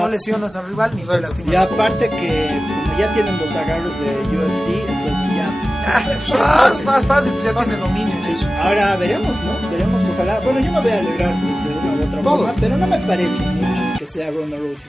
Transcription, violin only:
1.48 2.13 C#5 loud
2.12 2.31 F5 medium
2.29 2.51 F#5 loud
2.49 2.70 G#5 medium
2.68 2.87 A5 medium
2.85 3.28 G#5 loud
3.27 3.52 F#5 loud
3.51 3.71 F5 medium
3.69 4.09 F#5 medium
4.08 4.25 C#5 medium
4.25 4.90 C#5 loud
4.88 5.08 F5 medium
5.06 5.26 F#5 loud
5.27 5.46 G#5 medium
5.44 5.64 A5 medium
5.62 6.06 G#5 loud
6.04 6.30 F#5 loud
6.28 6.44 F5 medium
6.45 6.81 F#5 medium
6.86 7.02 C#5 medium
7.03 7.62 C#5 loud
7.68 7.86 F5 medium
7.84 8.08 F#5 medium
8.06 8.24 G#5 medium
8.23 8.41 A5 medium
8.41 8.83 G#5 loud
8.81 9.06 F#5 medium
9.04 9.26 F5 medium
9.24 9.65 F#5 medium
9.63 9.79 C#5 medium
9.80 10.44 C#5 loud
10.42 10.65 F5 medium
10.63 10.83 F#5 medium
10.82 11.05 G#5 medium
11.03 11.19 A5 medium
11.21 12.19 F#5 medium
12.62 13.04 D5 medium
13.03 13.40 F#5 medium
13.41 13.50 F#5 medium
13.62 13.66 G#5 medium
13.62 13.75 A5 medium
13.74 13.98 G#5 loud

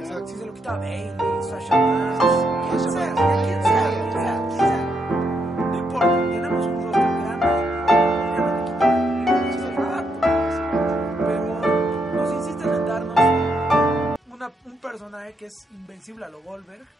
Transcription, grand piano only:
0.00 1.69 C2 medium
0.00 0.16 G3 soft
0.00 0.48 C4 soft
0.16 1.00 G3 soft
0.68 1.53 G2 soft
1.19 1.73 G3 soft
1.19 1.69 A#4 medium
1.19 1.72 A#5 medium
1.71 2.21 F1 medium
1.71 2.22 F2 medium
1.71 2.19 A4 medium
1.71 2.19 F5 medium
1.71 2.20 A5 medium
2.20 2.68 F3 medium
2.20 2.68 A3 medium
2.20 2.68 C4 medium
2.20 3.15 C5 medium
2.20 3.15 A5 medium
2.20 3.18 C6 loud
2.72 3.16 F3 medium
2.72 3.16 A3 soft
2.72 3.16 C4 medium
3.17 3.65 G2 medium
3.17 3.63 A#4 medium
3.17 3.63 G5 medium
3.17 3.66 A#5 loud
3.65 4.10 E3 medium
3.65 4.11 A#3 soft
3.65 4.11 E4 soft
3.65 4.58 A4 medium
3.65 4.61 A5 medium
4.14 4.58 E3 medium
4.14 4.58 A#3 medium
4.14 4.58 E4 medium
4.59 5.08 F1 medium
4.59 5.08 F2 medium
4.59 5.99 G4 medium
4.59 6.03 G5 loud
5.10 5.53 F3 soft
5.10 5.54 A3 medium
5.10 5.54 C4 medium
5.58 6.00 F3 medium
5.58 6.00 A3 soft
5.58 6.01 C4 medium
6.01 6.46 F3 soft
6.01 6.46 A3 soft
6.01 6.46 C4 medium
6.01 6.92 F4 medium
6.01 6.92 C5 medium
6.01 6.95 F5 medium
6.50 6.93 F3 soft
6.50 6.93 A3 soft
6.50 6.93 C4 medium
6.93 7.40 F3 medium
6.93 7.40 A3 medium
6.93 7.40 C4 medium
6.93 7.40 G4 medium
6.93 7.43 G5 loud
7.42 7.89 D2 medium
7.42 7.87 F4 medium
7.42 7.87 D5 medium
7.42 7.88 F5 medium
7.88 8.33 F3 medium
7.88 8.33 A3 medium
7.88 8.33 D4 medium
7.88 8.77 A4 medium
7.88 8.77 F5 medium
7.88 8.81 A5 loud
8.37 8.79 F3 soft
8.37 8.79 A3 medium
8.37 8.79 D4 medium
8.81 9.28 E2 medium
8.81 9.25 G4 medium
8.81 9.25 E5 medium
8.81 9.28 G5 loud
9.27 9.73 G3 soft
9.27 9.73 C#4 medium
9.27 10.20 F#4 medium
9.27 10.24 F#5 loud
9.77 10.21 G3 medium
9.77 10.21 C#4 medium
10.23 10.71 D2 medium
10.23 11.61 E4 medium
10.23 11.65 E5 medium
10.73 11.15 F3 medium
10.73 11.15 A3 medium
10.73 11.15 D4 medium
11.19 11.62 F3 medium
11.19 11.62 A3 medium
11.19 11.62 D4 medium
11.63 12.09 F3 medium
11.63 12.09 A3 medium
11.63 12.12 D4 medium
11.63 12.59 A4 medium
11.63 12.62 D5 medium
12.13 12.60 F3 medium
12.13 12.60 A3 medium
12.13 12.60 D4 medium
12.64 13.14 F3 medium
12.64 13.15 A3 medium
12.64 13.15 D4 medium
13.16 13.70 F1 medium
13.16 13.71 F2 medium
13.16 13.68 A4 medium
13.16 13.68 F5 medium
13.16 13.69 A5 loud
13.70 14.16 D3 medium
13.70 14.16 A3 medium
13.70 14.16 D4 medium
13.70 14.16 D5 medium
13.70 14.16 A5 medium
13.70 14.16 D6 loud

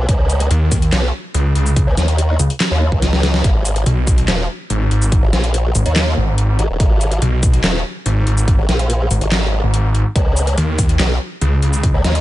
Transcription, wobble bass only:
0.09 0.49 C#2 loud
0.93 1.12 B1 loud
1.87 1.96 C#2 loud
1.97 2.38 D#2 loud
2.71 2.90 D#2 loud
2.92 3.43 C#2 loud
3.44 3.85 G#1 loud
4.28 4.48 D#1 loud
5.23 5.31 G#1 loud
5.33 5.73 A#1 loud
5.86 6.15 D#2 medium
6.59 6.68 G#1 medium
6.70 6.78 D#1 loud
6.80 7.20 G#1 loud
7.64 7.83 D#1 loud
8.58 8.67 G#1 loud
8.69 9.09 A#1 loud
9.21 9.62 G#1 loud
10.16 10.56 C#2 loud
11.00 11.19 B1 loud
11.94 12.03 C#2 loud
12.04 12.21 D#2 loud

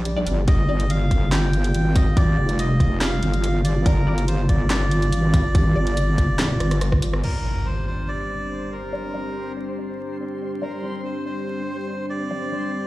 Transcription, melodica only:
0.48 0.91 D#5 loud
0.90 1.29 F5 loud
1.32 1.97 G5 loud
1.95 2.17 D#5 loud
2.16 2.60 D5 loud
2.59 2.98 D#5 loud
3.01 3.60 F5 loud
3.64 3.86 D5 loud
3.86 4.25 A#4 loud
4.28 4.47 C5 loud
4.49 4.68 D5 loud
4.70 6.77 D5 loud
7.24 7.67 A#4 medium
7.66 7.86 C5 medium
7.87 8.09 C5 medium
8.08 8.74 D5 loud
8.72 9.52 A#4 medium
10.62 11.01 A#4 medium
11.05 11.24 C5 medium
11.26 12.06 C5 loud
12.10 12.87 D5 loud

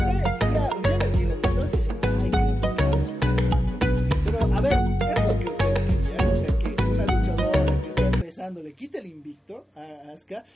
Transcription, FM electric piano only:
0.00 0.15 F#3 medium
0.00 0.15 A#3 medium
0.00 0.15 F4 medium
0.00 0.16 G#4 loud
0.41 0.59 F#3 medium
0.41 0.59 A#3 medium
0.41 0.59 F4 medium
0.41 0.60 G#4 medium
1.43 1.64 F#3 medium
1.43 1.64 A#3 medium
1.43 1.64 F4 medium
1.43 1.64 G#4 medium
2.03 2.30 F#3 medium
2.03 2.30 B3 medium
2.03 2.31 D#4 medium
2.03 2.31 G#4 loud
2.32 2.53 F#3 medium
2.32 2.53 B3 medium
2.32 2.53 D#4 medium
2.32 2.53 G#4 loud
2.78 2.97 F#3 medium
2.78 2.97 B3 medium
2.78 2.97 D#4 medium
2.78 2.97 G#4 medium
3.22 3.77 F#3 medium
3.22 3.77 B3 medium
3.22 3.77 D4 medium
3.22 3.77 G#4 loud
3.81 4.01 F#3 medium
3.81 4.02 B3 medium
3.81 4.02 D4 medium
3.81 4.02 G#4 medium
4.40 4.68 F#3 medium
4.40 4.68 B3 medium
4.40 4.68 D4 medium
4.40 4.68 G#4 medium
4.70 4.91 F#3 medium
4.70 4.91 A#3 medium
4.70 4.91 F4 medium
4.70 4.91 G#4 loud
5.16 5.34 F#3 medium
5.16 5.35 A#3 medium
5.16 5.35 F4 medium
5.16 5.35 G#4 medium
6.18 6.39 F#3 medium
6.18 6.39 A#3 medium
6.18 6.39 F4 medium
6.18 6.39 G#4 medium
6.78 7.06 F#3 medium
6.78 7.06 B3 medium
6.78 7.06 D#4 medium
6.78 7.06 G#4 medium
7.08 7.28 F#3 medium
7.08 7.28 B3 medium
7.08 7.28 D#4 medium
7.08 7.28 G#4 loud
7.54 7.72 F#3 medium
7.54 7.72 B3 medium
7.54 7.72 D#4 medium
7.54 7.72 G#4 medium
7.97 8.21 F#3 medium
7.97 8.21 B3 medium
7.97 8.21 D4 medium
7.97 8.21 G#4 loud

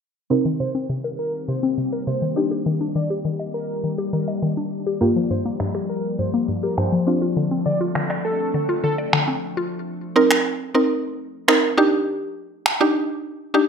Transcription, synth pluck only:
0.30 2.32 C4 medium
0.30 2.33 D#4 medium
0.30 2.33 A#4 medium
2.36 4.68 D4 medium
2.36 4.68 D#4 medium
2.36 4.68 G4 medium
5.01 7.03 A#3 medium
5.01 7.03 F4 medium
5.01 7.03 G4 medium
7.07 9.38 C4 medium
7.07 9.38 D4 medium
7.07 9.39 F4 medium
10.16 10.51 C4 medium
10.16 10.51 D#4 medium
10.16 10.51 A#4 loud
10.74 11.18 C4 medium
10.74 11.18 D#4 medium
10.74 11.19 A#4 medium
11.48 11.78 C4 medium
11.48 11.77 D#4 medium
11.48 11.78 A#4 loud
11.77 12.60 D4 loud
11.77 12.60 D#4 medium
11.77 12.60 G4 loud
12.81 13.24 D4 medium
12.81 13.24 D#4 medium
12.81 13.24 G4 loud
13.54 13.68 D4 medium
13.54 13.68 D#4 medium
13.54 13.68 G4 loud

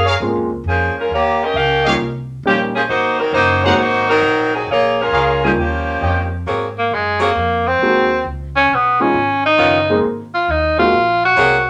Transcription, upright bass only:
0.00 0.19 F#2 medium
0.20 0.35 G#2 medium
0.35 0.49 F2 medium
0.50 0.63 C#2 medium
0.64 0.93 F2 medium
0.94 muted upright bass stroke soft
1.09 1.53 D#2 medium
1.54 1.98 C#2 medium
1.99 2.43 C2 medium
2.43 2.87 A#1 medium
2.88 3.32 G#1 medium
3.33 3.76 F#1 medium
3.77 4.21 G#1 medium
4.22 4.66 A#1 medium
4.67 5.11 A#1 medium
5.11 5.55 C#2 medium
5.56 6.00 D#2 medium
6.01 6.45 F2 medium
6.46 6.90 G#2 medium
6.91 7.34 F#2 medium
7.35 7.79 F2 medium
7.79 8.23 D#2 medium
8.24 8.68 C#2 medium
8.70 9.13 B1 medium
9.14 9.57 G#1 medium
9.58 10.02 F#1 medium
10.03 10.47 G#1 medium
10.48 10.91 D#2 medium
10.93 11.36 A#1 medium
11.37 11.69 C2 medium

